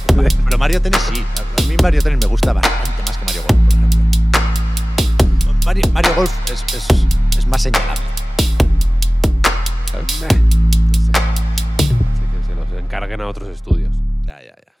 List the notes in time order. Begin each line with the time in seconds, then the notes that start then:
0.09 D1, kick, closed hi-hat
0.30 closed hi-hat
0.51 closed hi-hat
0.73 closed hi-hat
0.94 clap, closed hi-hat
1.15 closed hi-hat
1.37 closed hi-hat
1.58 kick, open hi-hat
1.79 E1, kick, closed hi-hat
2.00 closed hi-hat
2.22 closed hi-hat
2.43 kick, closed hi-hat
2.64 clap, closed hi-hat
2.85 closed hi-hat
3.07 closed hi-hat
3.28 open hi-hat
3.49 A1, kick, closed hi-hat
3.71 closed hi-hat
3.92 closed hi-hat
4.13 closed hi-hat
4.34 clap, closed hi-hat
4.56 closed hi-hat
4.77 closed hi-hat
4.98 kick, open hi-hat
5.20 D1, kick, closed hi-hat
5.41 closed hi-hat
5.62 closed hi-hat
5.83 kick, closed hi-hat
6.05 clap, closed hi-hat
6.26 closed hi-hat
6.47 closed hi-hat
6.68 open hi-hat
6.90 D1, kick, closed hi-hat
7.11 closed hi-hat
7.32 closed hi-hat
7.54 closed hi-hat
7.75 clap, closed hi-hat
7.96 closed hi-hat
8.17 closed hi-hat
8.39 kick, open hi-hat
8.60 E1, kick, closed hi-hat
8.81 closed hi-hat
9.02 closed hi-hat
9.24 kick, closed hi-hat
9.45 clap, closed hi-hat
9.66 closed hi-hat
9.88 closed hi-hat
10.09 open hi-hat
10.30 A1, kick, closed hi-hat
10.51 closed hi-hat
10.73 closed hi-hat
10.94 closed hi-hat
11.15 clap, closed hi-hat
11.36 closed hi-hat
11.58 closed hi-hat
11.79 kick, open hi-hat, high tom
11.90 mid tom
12.00 D1
13.71 D1